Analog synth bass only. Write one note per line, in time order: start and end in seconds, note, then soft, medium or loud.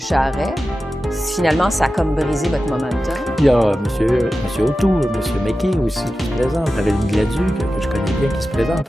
0.10 0.27 C2 loud
0.34 0.50 C2 loud
0.57 0.73 C2 loud
0.80 1.05 F1 medium
1.04 1.20 G#1 loud
1.39 1.47 G#1 medium
1.51 1.67 G#1 loud
1.74 1.91 G#1 medium
1.98 2.14 G#1 loud
2.21 2.37 G#1 loud
2.44 2.61 G#1 loud
2.68 2.84 A#1 medium
2.91 3.08 C2 loud
3.26 3.35 C2 loud
3.38 3.55 C2 medium
3.62 3.78 C2 medium
3.85 4.02 C2 loud
4.08 4.25 C2 loud
4.32 4.48 C2 loud
4.55 4.72 A1 medium
4.79 4.95 A#1 loud
5.14 5.22 A#1 loud
5.26 5.42 A#1 medium
5.49 5.66 A#1 medium
5.73 5.89 A#1 loud
5.96 6.12 A#1 medium
6.19 6.36 A#1 loud
6.43 6.59 A#1 medium
6.66 6.83 C2 loud
6.90 7.06 C2 loud
7.13 7.30 C2 loud
7.37 7.53 C2 medium
7.60 7.77 C2 loud
7.84 8.00 C2 loud
8.07 8.23 C2 loud
8.30 8.47 C2 medium
8.54 8.70 G#1 loud
8.77 8.83 G#1 medium